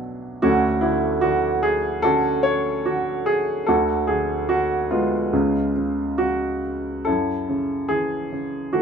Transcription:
Already playing: B1 B2 F#3 A3 D4
0.42 D2 D3 A3 C#4 F#4
0.81 D3 E4
1.21 D3 F#4
1.63 G#4
2.02 D3 C#4 F#4 A4
2.43 C#5
2.86 D3 F#4
3.26 G#4
3.67 D2 D3 F#4 A4
4.07 D3 G#4
4.49 D3 F#4
4.91 G#3 B3 F4
5.33 C#2 C#3
5.76 C#3
6.18 C#3 F#4
7.05 F#2 E4 A4
7.49 C#3
7.89 E3 G#4
8.32 C#3
8.73 E3 A3 F#4

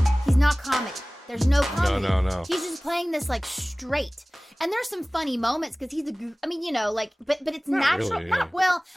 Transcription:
0.06 low woodblock, shaker
0.28 kick
0.51 shaker
0.65 shaker
0.73 clap
0.96 shaker
1.41 kick, shaker
1.55 shaker
1.63 clap
1.77 kick, shaker
1.86 shaker
2.09 kick
2.31 shaker
2.45 shaker
2.53 clap
2.75 shaker
3.21 kick, shaker
3.35 shaker
3.44 clap
3.58 kick, shaker
3.67 shaker
3.89 kick
4.12 shaker
4.26 shaker
4.35 clap
4.57 shaker
5.02 kick, shaker
5.16 shaker
5.24 clap
5.39 kick, shaker
5.47 shaker
5.70 kick
5.93 shaker
6.06 shaker
6.15 clap
6.38 shaker
6.83 kick, shaker
6.97 shaker
7.05 clap
7.19 kick, shaker
7.28 shaker

